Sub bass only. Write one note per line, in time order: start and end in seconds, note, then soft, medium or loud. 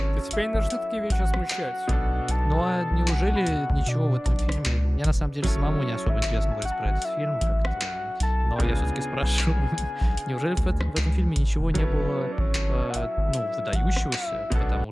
0.00 0.19 G#1 medium
0.31 0.40 G#1 soft
0.54 0.67 G#1 medium
1.10 1.41 A1 loud
1.89 2.20 B1 loud
2.28 2.59 B1 loud
2.91 3.35 B1 medium
3.47 3.56 D2 soft
3.70 3.83 D2 loud
3.86 4.17 B2 loud
4.26 4.57 B1 loud
4.66 4.96 C#2 loud
5.05 5.23 E1 medium
5.44 5.75 F#1 loud
6.06 6.50 G#1 medium
6.62 6.71 G#1 medium
6.85 6.98 G#1 loud
7.41 7.72 A1 medium
8.20 8.51 B1 medium
8.60 8.91 C#2 loud
9.22 9.66 B1 medium
9.78 9.87 B1 medium
10.01 10.14 B1 medium
10.57 10.88 D2 loud
10.96 11.28 C#2 medium
11.59 11.72 F1 medium
11.76 12.07 F#1 loud
12.38 12.82 G#1 medium
12.94 13.03 G#1 medium
13.17 13.30 G#1 medium
13.73 14.04 A1 medium
14.52 14.83 B1 medium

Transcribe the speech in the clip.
Да тебя не должны такие вещи смущать. Ну а неужели ничего в этом фильме... Мне на самом деле самому не особо интересно говорить про этот фильм как-то, но я все-таки спрашиваю, неужели в этом, в этом фильме ничего не было, э, ну, выдающегося, потому